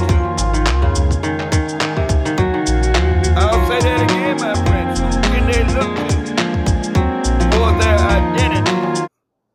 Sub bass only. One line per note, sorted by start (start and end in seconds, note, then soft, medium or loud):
0.09 0.21 C#2 medium
0.38 0.69 G#1 medium
0.67 0.89 C#2 medium
0.95 1.17 C#2 medium
2.09 2.21 C#2 medium
2.38 2.50 D#2 medium
2.67 2.97 A#1 medium
2.95 3.17 D#2 medium
3.24 3.46 D#2 medium
3.52 3.64 C2 medium
3.97 4.06 G#2 loud
4.66 4.78 A#1 loud
4.95 5.25 F1 medium
5.24 5.46 A#1 medium
5.53 5.75 A#1 medium
6.66 6.78 A#1 loud
6.95 7.07 D#2 loud
7.24 7.54 A#1 medium
7.53 7.75 D#2 medium
7.81 8.03 D#2 medium
8.10 8.21 C2 medium
8.54 8.63 G#2 loud